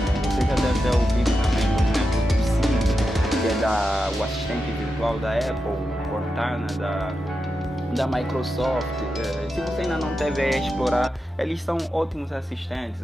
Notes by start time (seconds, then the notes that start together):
Already playing: G3 D4 B4 F#5
0.00 B4 F#5
0.07 G1, kick, closed hi-hat, ride
0.15 snare
0.23 G5, closed hi-hat, ride
0.40 G3 D4 B4 F#5, kick, closed hi-hat, ride
0.49 G3 D4 B4 A5, snare
0.58 B5, snare, closed hi-hat, open hi-hat
0.67 kick
0.73 A3 E4 C#5, snare, open hi-hat, ride
0.78 A5
0.92 A1 G3 C#4 E4 A4 E5, kick, closed hi-hat, ride
1.01 snare
1.10 closed hi-hat, ride
1.27 F#5, snare, closed hi-hat, ride
1.33 A3 E4 C#5
1.38 G5
1.44 A1, kick, snare, closed hi-hat, ride
1.48 snare, ride
1.52 snare, ride
1.57 snare, ride
1.61 G1 G5, snare, closed hi-hat, ride
1.76 A1 A3 E4 C#5 E5, kick, closed hi-hat, ride
1.81 A5
1.87 snare
1.95 snare, closed hi-hat, ride
2.04 snare
2.12 D5, snare, open hi-hat, ride
2.21 ride
2.30 C#5, kick, closed hi-hat, ride
2.39 snare
2.47 closed hi-hat, ride
2.63 snare, closed hi-hat, ride
2.70 A3 E4 C#5, snare
2.75 G5
2.81 A1, kick, closed hi-hat, ride
2.90 snare
2.98 snare, closed hi-hat, ride
3.07 snare, ride
3.14 A3 E4 C#5 A5, kick, snare, closed hi-hat, ride
3.22 A3 E4 C#5, snare, ride
3.26 G5
3.32 snare, closed hi-hat, open hi-hat
3.50 snare, open hi-hat, ride
3.59 snare, ride
3.66 D3 F#3 E4 C#5, downlifter
4.01 closed hi-hat
4.07 D3 C#4 F#4
4.12 E5
4.50 D3 C#4 F#4
4.55 F#5
4.70 closed hi-hat
5.04 closed hi-hat
5.21 closed hi-hat
5.38 closed hi-hat
5.44 D3 C#4 F#4
5.49 E5
5.55 closed hi-hat
5.73 closed hi-hat
5.89 D3 C#4 F#4 E5, closed hi-hat
5.97 D3 C#4 F#4 A5
6.07 closed hi-hat
6.22 D3 C#4 F#4, closed hi-hat
6.26 F#5
6.41 B4, closed hi-hat
6.58 closed hi-hat
6.75 closed hi-hat
6.81 D3 C#4 F#4
6.86 E5
6.92 closed hi-hat
7.10 closed hi-hat
7.24 D3 C#4 F#4, closed hi-hat
7.29 F#5
7.44 closed hi-hat
7.61 closed hi-hat
7.78 closed hi-hat
7.95 closed hi-hat
8.13 closed hi-hat
8.19 D3 C#4 F#4
8.24 E5
8.30 closed hi-hat
8.47 closed hi-hat
8.63 D3 C#4 F#4 F#5, closed hi-hat
8.70 D3 C#4 F#4
8.75 E5
8.81 closed hi-hat
8.98 closed hi-hat
9.15 B3 D4 D5, closed hi-hat
9.33 closed hi-hat
9.50 E5, closed hi-hat
9.56 G3 D4 F#4
9.61 B4
9.67 closed hi-hat
9.84 F#5, closed hi-hat
9.99 F#3 G3 D4, closed hi-hat
10.04 D5
10.18 A5, closed hi-hat
10.35 closed hi-hat
10.52 G5, closed hi-hat
10.70 closed hi-hat
10.87 closed hi-hat
10.93 G3 D4 F#4
10.98 B4
11.04 E5, closed hi-hat